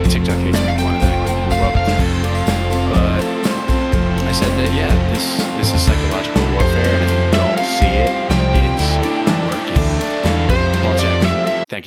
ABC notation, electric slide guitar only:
X:1
M:4/4
L:1/16
Q:1/4=124
K:F
V:1 name="Electric slide guitar"
z4 d f g6 f2 f2 | z16 | z16 | z6 c6 e2 f2- |
f4 g8- g2 z2 | z6 c4 d2 e2 e2 |]